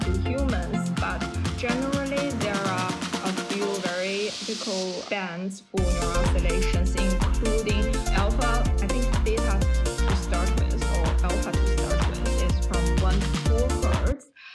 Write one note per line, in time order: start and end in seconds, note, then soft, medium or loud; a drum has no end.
0.00 0.32 F2 loud
0.00 1.66 C3 medium
0.00 1.66 A3 medium
0.00 0.17 C4 loud
0.00 1.68 E4 medium
0.00 0.17 F4 loud
0.00 0.17 A4 loud
0.00 0.17 F5 loud
0.00 kick loud
0.00 snare medium
0.00 closed hi-hat medium
0.00 riser medium
0.14 closed hi-hat medium
0.25 0.41 C4 medium
0.25 0.41 F4 medium
0.25 0.41 A4 medium
0.25 0.41 F5 loud
0.38 0.58 C2 loud
0.38 closed hi-hat medium
0.49 0.65 C4 medium
0.49 0.65 F4 medium
0.49 0.65 A4 medium
0.49 0.65 F5 loud
0.49 kick loud
0.49 snare medium
0.49 closed hi-hat medium
0.62 closed hi-hat medium
0.73 0.93 F3 medium
0.73 0.89 C4 medium
0.73 0.89 F4 medium
0.73 0.89 A4 medium
0.73 0.89 F5 loud
0.86 closed hi-hat medium
0.97 1.28 C2 medium
0.97 1.13 C4 loud
0.97 1.13 F4 loud
0.97 1.13 A4 loud
0.97 1.13 F5 loud
0.97 kick loud
0.97 snare medium
0.97 closed hi-hat medium
1.10 closed hi-hat medium
1.21 1.37 C4 medium
1.21 1.37 F4 medium
1.21 1.37 A4 medium
1.21 1.37 F5 loud
1.21 snare medium
1.34 1.63 F2 medium
1.34 closed hi-hat medium
1.45 1.61 C4 medium
1.45 1.61 F4 medium
1.45 1.61 A4 medium
1.45 1.61 F5 medium
1.45 kick loud
1.45 snare medium
1.45 closed hi-hat medium
1.58 closed hi-hat soft
1.69 1.89 A#1 medium
1.69 3.83 D3 medium
1.69 3.83 A#3 medium
1.69 2.08 D4 medium
1.69 2.08 F4 medium
1.69 3.83 F4 medium
1.69 2.08 A#4 medium
1.69 2.09 F5 loud
1.69 snare medium
1.82 closed hi-hat soft
1.93 2.24 A#1 loud
1.93 kick loud
1.93 snare medium
1.93 closed hi-hat medium
1.93 shaker medium
2.06 closed hi-hat medium
2.06 shaker medium
2.17 2.33 D4 medium
2.17 2.33 F4 medium
2.17 2.33 A#4 medium
2.17 2.33 F5 medium
2.17 snare medium
2.17 shaker medium
2.30 2.50 F2 loud
2.30 closed hi-hat medium
2.30 shaker medium
2.41 2.57 D4 medium
2.41 2.57 F4 medium
2.41 2.57 A#4 medium
2.41 2.57 F5 loud
2.41 kick loud
2.41 snare loud
2.41 closed hi-hat medium
2.41 shaker medium
2.54 snare loud
2.54 closed hi-hat medium
2.54 shaker medium
2.65 2.85 A#2 medium
2.65 2.81 D4 medium
2.65 2.81 F4 medium
2.65 2.81 A#4 medium
2.65 2.81 E5 loud
2.65 snare loud
2.65 shaker medium
2.78 snare loud
2.78 closed hi-hat medium
2.78 shaker medium
2.89 3.20 F2 medium
2.89 3.05 D4 loud
2.89 3.05 F4 loud
2.89 3.05 A#4 loud
2.89 3.05 F5 loud
2.89 kick loud
2.89 snare loud
2.89 closed hi-hat medium
2.89 shaker medium
3.02 snare loud
3.02 closed hi-hat medium
3.02 shaker medium
3.13 3.29 D4 medium
3.13 3.29 F4 medium
3.13 3.29 A#4 medium
3.13 3.29 F5 loud
3.13 snare loud
3.13 shaker medium
3.26 3.55 A#1 medium
3.26 snare loud
3.26 closed hi-hat medium
3.26 shaker medium
3.37 3.53 D4 medium
3.37 3.53 F4 medium
3.37 3.53 A#4 medium
3.37 3.53 F5 loud
3.37 snare loud
3.37 closed hi-hat medium
3.37 shaker medium
3.50 snare loud
3.50 closed hi-hat soft
3.50 shaker medium
3.61 3.81 A#1 medium
3.61 3.77 D4 medium
3.61 3.77 F4 medium
3.61 3.77 A#4 medium
3.61 3.77 F5 loud
3.61 shaker medium
3.74 closed hi-hat medium
3.74 shaker medium
3.85 kick loud
3.85 snare medium
5.77 6.08 F1 loud
5.77 9.34 C3 medium
5.77 9.34 A3 medium
5.77 5.93 C4 loud
5.77 14.13 F4 medium
5.77 5.93 F4 medium
5.77 5.93 A4 loud
5.77 5.97 D5 loud
5.77 kick loud
5.77 closed hi-hat medium
5.77 crash loud
5.77 impact medium
5.77 shaker medium
5.90 closed hi-hat medium
5.90 shaker medium
6.01 6.17 C4 medium
6.01 6.17 F4 medium
6.01 6.17 A4 medium
6.01 open hi-hat medium
6.01 shaker medium
6.14 6.83 F1 medium
6.14 6.24 C5 medium
6.14 closed hi-hat medium
6.14 shaker medium
6.25 6.41 C4 medium
6.25 6.41 F4 medium
6.25 6.41 A4 medium
6.25 kick loud
6.25 clap loud
6.25 closed hi-hat medium
6.25 shaker medium
6.39 closed hi-hat medium
6.39 shaker medium
6.49 6.65 C4 medium
6.49 6.65 F4 medium
6.49 6.65 A4 medium
6.49 6.69 A4 medium
6.49 open hi-hat medium
6.49 shaker medium
6.62 closed hi-hat medium
6.62 shaker medium
6.73 6.89 C4 loud
6.73 6.89 F4 medium
6.73 6.89 A4 loud
6.73 kick loud
6.73 closed hi-hat medium
6.73 shaker medium
6.86 closed hi-hat medium
6.86 shaker medium
6.97 7.57 F1 loud
6.97 7.13 C4 medium
6.97 7.13 F4 medium
6.97 7.13 A4 medium
6.97 7.17 C5 medium
6.97 open hi-hat medium
6.97 shaker medium
7.10 closed hi-hat medium
7.10 shaker medium
7.21 7.37 C4 medium
7.21 7.37 F4 medium
7.21 7.37 A4 medium
7.21 kick loud
7.21 clap loud
7.21 closed hi-hat medium
7.21 shaker medium
7.34 closed hi-hat medium
7.34 shaker medium
7.45 7.61 C4 medium
7.45 7.61 F4 medium
7.45 7.61 A4 medium
7.45 7.56 D5 medium
7.45 open hi-hat medium
7.45 shaker medium
7.58 closed hi-hat medium
7.58 shaker medium
7.69 8.00 F1 loud
7.69 7.85 C4 loud
7.69 7.85 F4 medium
7.69 7.85 A4 loud
7.69 7.89 C5 loud
7.69 kick loud
7.69 closed hi-hat medium
7.69 shaker medium
7.82 closed hi-hat medium
7.82 shaker medium
7.93 8.09 C4 medium
7.93 8.09 F4 medium
7.93 8.09 A4 medium
7.93 open hi-hat medium
7.93 shaker medium
8.06 8.75 F1 medium
8.06 8.15 F5 medium
8.06 closed hi-hat medium
8.06 shaker medium
8.17 8.33 C4 medium
8.17 8.33 F4 medium
8.17 8.33 A4 medium
8.17 kick loud
8.17 clap loud
8.17 closed hi-hat medium
8.17 shaker medium
8.30 closed hi-hat medium
8.30 shaker medium
8.41 8.57 C4 medium
8.41 8.57 F4 medium
8.41 8.57 A4 medium
8.41 8.61 D5 medium
8.41 open hi-hat medium
8.41 shaker medium
8.54 closed hi-hat medium
8.54 shaker medium
8.65 8.81 C4 loud
8.65 8.81 F4 medium
8.65 8.81 A4 loud
8.65 kick loud
8.65 closed hi-hat medium
8.65 shaker medium
8.78 closed hi-hat medium
8.78 shaker medium
8.89 9.29 F1 loud
8.89 9.05 C4 medium
8.89 9.05 F4 medium
8.89 9.05 G4 medium
8.89 9.09 C5 medium
8.89 open hi-hat medium
8.89 shaker medium
9.02 closed hi-hat medium
9.02 shaker loud
9.13 9.29 C4 medium
9.13 9.29 F4 medium
9.13 9.29 A4 medium
9.13 kick loud
9.13 clap loud
9.13 closed hi-hat medium
9.13 shaker medium
9.26 closed hi-hat medium
9.26 shaker medium
9.37 9.88 A#1 loud
9.37 14.13 D3 medium
9.37 13.42 A#3 medium
9.37 9.77 D4 medium
9.37 9.77 F4 medium
9.37 9.77 A#4 medium
9.37 9.48 D5 medium
9.37 open hi-hat medium
9.37 shaker medium
9.50 closed hi-hat medium
9.50 shaker medium
9.61 9.81 C5 loud
9.61 kick loud
9.61 closed hi-hat medium
9.61 shaker medium
9.74 closed hi-hat medium
9.74 shaker medium
9.85 10.01 D4 medium
9.85 10.01 F4 medium
9.85 10.01 A#4 medium
9.85 open hi-hat medium
9.85 shaker medium
9.98 10.67 A#1 medium
9.98 10.07 A#4 medium
9.98 closed hi-hat medium
9.98 shaker medium
10.09 10.25 D4 medium
10.09 10.25 F4 medium
10.09 10.25 A#4 medium
10.09 kick loud
10.09 clap loud
10.09 closed hi-hat medium
10.09 shaker medium
10.23 closed hi-hat medium
10.23 shaker medium
10.33 10.49 D4 medium
10.33 10.49 F4 medium
10.33 10.53 A4 medium
10.33 10.49 A#4 medium
10.33 open hi-hat medium
10.33 shaker medium
10.47 closed hi-hat medium
10.47 shaker medium
10.57 10.73 D4 loud
10.57 10.73 F4 medium
10.57 10.73 A#4 loud
10.57 kick loud
10.57 closed hi-hat medium
10.57 shaker medium
10.71 closed hi-hat medium
10.71 shaker medium
10.81 11.41 A#1 loud
10.81 10.97 D4 medium
10.81 10.97 F4 medium
10.81 10.97 A4 medium
10.81 11.01 A#4 medium
10.81 open hi-hat medium
10.81 shaker medium
10.94 closed hi-hat medium
10.94 shaker medium
11.05 11.21 D4 medium
11.05 11.21 F4 medium
11.05 11.21 A#4 medium
11.05 kick loud
11.05 clap loud
11.05 closed hi-hat medium
11.05 shaker medium
11.19 closed hi-hat medium
11.19 shaker medium
11.29 11.45 D4 medium
11.29 11.45 F4 medium
11.29 11.45 A#4 medium
11.29 11.40 C5 medium
11.29 open hi-hat medium
11.29 shaker medium
11.42 closed hi-hat medium
11.42 shaker medium
11.53 11.84 A#1 loud
11.53 11.69 D4 loud
11.53 11.69 F4 medium
11.53 11.69 G4 loud
11.53 11.73 A#4 loud
11.53 kick loud
11.53 closed hi-hat medium
11.53 shaker medium
11.66 closed hi-hat medium
11.66 shaker medium
11.78 11.93 D4 medium
11.78 11.93 F4 medium
11.78 11.93 A#4 medium
11.78 open hi-hat medium
11.78 shaker medium
11.90 12.59 A#1 medium
11.90 11.99 D5 medium
11.90 closed hi-hat medium
11.90 shaker medium
12.01 12.17 D4 medium
12.01 12.17 F4 medium
12.01 12.17 A#4 medium
12.01 kick loud
12.01 clap loud
12.01 closed hi-hat medium
12.01 shaker medium
12.14 closed hi-hat medium
12.14 shaker medium
12.25 12.41 D4 medium
12.25 12.41 F4 medium
12.25 12.41 A#4 medium
12.25 12.45 C5 medium
12.25 open hi-hat medium
12.25 shaker medium
12.38 closed hi-hat medium
12.38 shaker medium
12.49 12.65 D4 loud
12.49 12.65 F4 medium
12.49 12.65 A#4 loud
12.49 kick loud
12.49 closed hi-hat medium
12.49 shaker medium
12.62 closed hi-hat medium
12.62 shaker medium
12.73 13.33 A#1 loud
12.73 12.89 D4 medium
12.73 12.89 F4 medium
12.73 12.93 A#4 medium
12.73 12.89 A#4 medium
12.73 open hi-hat medium
12.73 shaker medium
12.86 closed hi-hat medium
12.86 shaker medium
12.98 13.13 D4 medium
12.98 13.13 F4 medium
12.98 13.13 A#4 medium
12.98 kick loud
12.98 snare medium
12.98 closed hi-hat medium
12.98 shaker medium
13.11 snare medium
13.11 closed hi-hat medium
13.11 shaker medium
13.21 13.37 D4 medium
13.21 13.37 F4 medium
13.21 13.37 A#4 loud
13.21 snare loud
13.21 open hi-hat medium
13.21 shaker medium
13.34 snare loud
13.34 closed hi-hat medium
13.34 shaker medium
13.46 13.76 D2 loud
13.46 14.13 A3 medium
13.46 13.61 D4 loud
13.46 13.61 F4 medium
13.46 13.61 A4 loud
13.46 13.65 D5 loud
13.46 kick loud
13.46 closed hi-hat medium
13.46 shaker medium
13.58 closed hi-hat medium
13.58 shaker medium
13.69 13.85 D4 medium
13.69 13.85 F4 medium
13.69 13.85 A4 medium
13.69 open hi-hat medium
13.69 shaker medium
13.82 14.13 D2 medium
13.82 13.91 C5 medium
13.82 closed hi-hat medium
13.82 shaker medium
13.94 14.09 D4 medium
13.94 14.09 F4 medium
13.94 14.09 C5 medium
13.94 kick loud
13.94 clap loud
13.94 closed hi-hat medium
13.94 shaker medium
14.07 closed hi-hat medium
14.07 shaker medium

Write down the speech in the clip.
to humans, but generally there are a few very typical bands for neural oscillations, including alpha, I think theta to start with, or alpha to start with, is from 1 to 4 hertz,